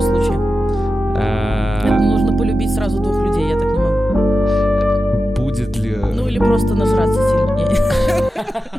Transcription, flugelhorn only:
0.00 A#4
0.30 G4
0.38 G#4
0.75 G4
2.95 G4
3.01 G#4
3.40 A#4
3.77 C5
4.14 D5
6.40 A#4
6.78 A4
7.16 C5
7.47 C#5
7.55 D5
7.92 C5

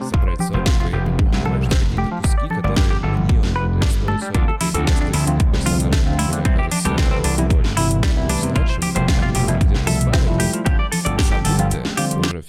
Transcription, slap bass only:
0.14 F1
0.54 F1
0.93 F1
1.33 C2
1.72 F1
2.24 G1
2.64 G1
3.03 G1
3.43 F1
3.82 G1
4.35 D2
4.74 D2
5.13 D2
5.53 C2
5.93 D2
6.45 C2
6.85 C2
7.24 C2
7.64 G1
8.03 C2
8.56 F1
8.96 F1
9.35 F1
9.75 C2
10.14 F1
10.66 G1
11.06 G1
11.45 G1

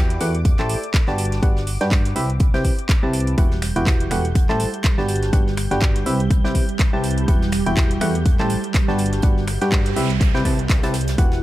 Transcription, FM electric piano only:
Already playing: E3 E4 F#4 G4 B4 G5
0.21 A3 E4 F#4 G4 B4 F#5
0.59 A3 E4 G4 A4 C5 A5
1.08 G3 D4 F#4 G4 B4 A5
1.43 G3 D4 F#4 G4 B4 F#5
1.81 G3 D4 F#4 G4 B4 G5
2.16 C3 C4 E4 G4 B4 E5
2.54 C3 C4 E4 G4 B4 G5
3.03 C3 C4 E4 G4 B4 A5
3.38 E3 E4 F#4 G4 B4 F#5
3.76 E3 E4 F#4 G4 B4 G5
4.11 A3 E4 F#4 G4 B4 F#5
4.49 A3 E4 G4 A4 C5 A5
4.98 G3 D4 F#4 G4 B4 A5
5.33 G3 D4 F#4 G4 B4 F#5
5.71 G3 D4 F#4 G4 B4 G5
6.06 C3 C4 E4 G4 B4 E5
6.44 C3 C4 E4 G4 B4 G5
6.93 C3 C4 E4 G4 B4 A5
7.28 E3 E4 F#4 G4 B4 F#5
7.66 E3 E4 F#4 G4 B4 G5
8.01 A3 E4 F#4 G4 B4 F#5
8.40 A3 E4 G4 A4 C5 A5
8.88 G3 D4 F#4 G4 B4 A5
9.23 G3 D4 F#4 G4 B4 F#5
9.61 G3 D4 F#4 G4 B4 G5
9.96 C3 C4 E4 G4 B4 E5
10.35 C3 C4 E4 G4 B4 G5
10.45 C3 C4 E4 G4 B4 A5
10.83 C3 C4 E4 G4 B4 A5
11.18 E3 E4 F#4 G4 B4 F#5

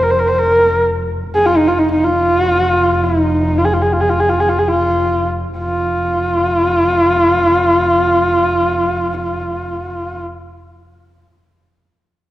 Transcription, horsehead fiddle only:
0.03 A#4
0.10 C5
0.19 A#4
0.28 C5
0.38 A#4
1.35 G#4
1.46 F4
1.57 D#4
1.67 F4
1.79 D#4
1.92 D#4
2.04 F4
3.04 E4
3.21 D#4
3.58 F4
3.65 G#4
3.74 F4
3.82 G#4
3.93 F4
4.01 G#4
4.10 F4
4.21 G#4
4.29 F4
4.40 G#4
4.49 F4
4.59 G#4
4.68 F4
5.58 F4

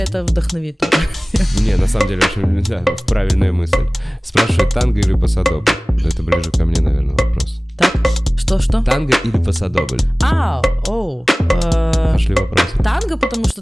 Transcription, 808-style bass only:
0.06 A2
0.18 A1
0.28 A1
1.36 E1
1.57 E1
1.69 E1
1.79 E1
2.44 E2
2.77 B2
3.08 E1
3.30 B1
3.41 E2
3.73 E1
4.49 E2
4.59 E1
4.81 A1
5.03 A1
5.14 A1
5.24 A1
5.57 A2
5.89 A1
6.54 A1
6.75 A1
6.87 A1
7.18 A1
7.95 A1
8.05 A1
8.26 E1
8.48 E1
8.59 E1
8.70 E1
9.34 E2
9.67 B2
9.99 E1
10.21 B1
10.32 E2
10.64 E1
11.40 E2
11.50 E1
11.72 A1
11.93 A1
12.05 A1
12.15 A1
12.48 A2
12.80 A1
13.44 A1

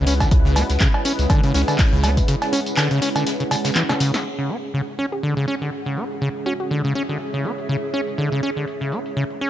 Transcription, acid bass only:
0.07 C#4
0.21 D3
0.45 C#3
0.56 C#4
0.81 C#3
1.05 C#4
1.30 D3
1.44 C#3
1.54 C#4
1.68 D3
1.93 C#3
2.04 C#4
2.28 C#3
2.53 C#4
2.77 D3
2.91 C#3
3.02 C#4
3.16 D3
3.40 C#3
3.51 C#3
3.65 C#3
3.76 E3
3.89 C#3
4.00 C#3
4.14 C#4
4.38 C#3
4.49 C#4
4.74 C#3
4.99 C#4
5.23 D3
5.37 C#3
5.48 C#4
5.61 D3
5.86 C#3
5.97 C#4
6.21 C#3
6.46 C#4
6.71 D3
6.84 C#3
6.95 C#4
7.09 D3
7.34 C#3
7.45 C#4
7.69 C#3
7.94 C#4
8.18 D3
8.32 C#3
8.43 C#4
8.57 D3
8.81 C#3
8.92 C#4
9.17 C#3
9.41 C#4

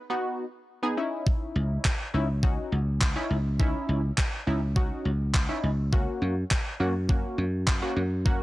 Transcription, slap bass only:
1.56 C#2
2.14 C#2
2.72 C#2
3.30 C#2
3.89 C#2
4.47 C#2
5.05 C#2
5.63 C#2
6.22 F#2
6.80 F#2
7.38 F#2
7.96 F#2

